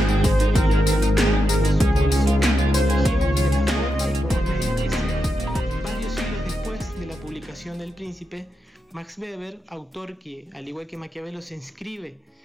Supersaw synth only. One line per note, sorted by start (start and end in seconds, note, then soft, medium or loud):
0.00 0.27 G#4 loud
0.24 0.56 C5 loud
0.55 1.14 A#4 loud
1.18 1.50 G#4 medium
1.49 1.63 A#4 medium
1.80 2.39 G#4 medium
2.74 3.03 C5 loud
3.05 3.64 C#5 loud
3.68 4.11 D#5 loud
4.31 4.95 C5 loud
4.93 5.51 D#5 loud
5.55 6.14 C5 loud
6.18 6.82 D#5 loud
6.81 7.39 G#4 loud
7.43 8.07 C5 loud
8.06 8.95 G#4 medium